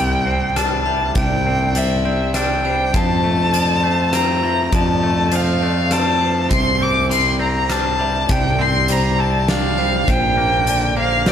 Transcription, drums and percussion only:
0.56 cross-stick, closed hi-hat
1.15 kick, closed hi-hat
1.75 closed hi-hat
2.34 cross-stick, closed hi-hat
2.94 kick, closed hi-hat
3.54 closed hi-hat
4.13 cross-stick, closed hi-hat
4.72 kick, closed hi-hat
5.32 closed hi-hat
5.91 cross-stick, closed hi-hat
6.51 kick, closed hi-hat
7.11 closed hi-hat
7.70 cross-stick, closed hi-hat
8.29 kick, closed hi-hat
8.88 closed hi-hat
9.48 snare, closed hi-hat
10.08 kick, closed hi-hat
10.67 closed hi-hat
11.26 snare, closed hi-hat

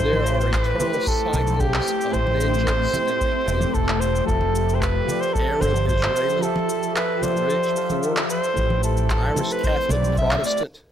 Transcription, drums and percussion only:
0.00 kick, shaker
0.13 high conga
0.27 shaker
0.41 shaker
0.53 kick, clap, shaker
0.80 high conga, low conga, shaker
0.93 shaker
1.07 kick, shaker
1.33 low conga, shaker
1.47 high conga, shaker
1.60 kick, shaker
1.74 clap
1.88 shaker
2.01 shaker
2.14 kick, shaker
2.27 high conga
2.40 shaker
2.54 shaker
2.67 kick, clap, shaker
2.94 high conga, low conga, shaker
3.08 shaker
3.21 kick, shaker
3.48 shaker
3.61 high conga, shaker
3.75 kick, shaker
3.89 clap
4.02 shaker
4.16 shaker
4.28 kick, shaker
4.41 high conga
4.55 shaker
4.69 shaker
4.82 kick, clap, shaker
5.08 high conga, low conga, shaker
5.23 shaker
5.35 kick, shaker
5.61 low conga, shaker
5.74 high conga, shaker
5.89 kick, shaker
6.03 clap
6.16 shaker
6.30 shaker
6.43 shaker
6.56 high conga
6.69 shaker
6.83 shaker
6.96 clap, shaker
7.22 high conga, low conga, shaker
7.37 shaker
7.50 shaker
7.63 shaker
7.76 shaker
7.90 high conga, shaker
8.03 shaker
8.17 clap, shaker
8.30 shaker
8.44 shaker
8.57 kick, shaker
8.70 high conga
8.83 shaker
8.97 shaker
9.10 kick, clap, shaker
9.36 high conga, low conga, shaker
9.51 shaker
9.64 kick, shaker
9.89 low conga, shaker
10.03 high conga, shaker
10.17 kick, shaker
10.31 clap
10.44 shaker
10.57 shaker

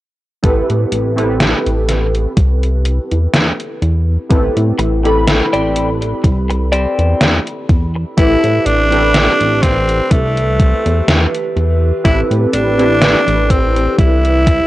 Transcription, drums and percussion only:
0.43 kick, closed hi-hat
0.70 closed hi-hat
0.92 closed hi-hat
1.18 closed hi-hat
1.40 snare, closed hi-hat
1.66 closed hi-hat
1.89 snare, closed hi-hat
2.15 closed hi-hat
2.37 kick, closed hi-hat
2.63 closed hi-hat
2.85 closed hi-hat
3.12 closed hi-hat
3.34 snare, closed hi-hat
3.60 closed hi-hat
3.82 closed hi-hat
4.31 kick, closed hi-hat
4.57 closed hi-hat
4.79 closed hi-hat
5.05 closed hi-hat
5.27 snare, closed hi-hat
5.54 closed hi-hat
5.76 closed hi-hat
6.02 closed hi-hat
6.24 kick, closed hi-hat
6.50 closed hi-hat
6.73 closed hi-hat
6.99 closed hi-hat
7.21 snare, closed hi-hat
7.47 closed hi-hat
7.69 kick, closed hi-hat
8.18 kick, closed hi-hat
8.44 closed hi-hat
8.66 closed hi-hat
8.92 closed hi-hat
9.14 snare, closed hi-hat
9.41 closed hi-hat
9.63 kick, snare, closed hi-hat
9.89 closed hi-hat
10.11 kick, closed hi-hat
10.37 closed hi-hat
10.60 kick, closed hi-hat
10.86 closed hi-hat
11.08 snare, closed hi-hat
11.34 closed hi-hat
11.57 closed hi-hat
12.05 kick, closed hi-hat
12.31 closed hi-hat
12.53 closed hi-hat
12.79 closed hi-hat
13.02 snare, closed hi-hat
13.28 closed hi-hat
13.50 kick, closed hi-hat
13.76 closed hi-hat
13.99 kick, closed hi-hat
14.25 closed hi-hat
14.47 kick, closed hi-hat

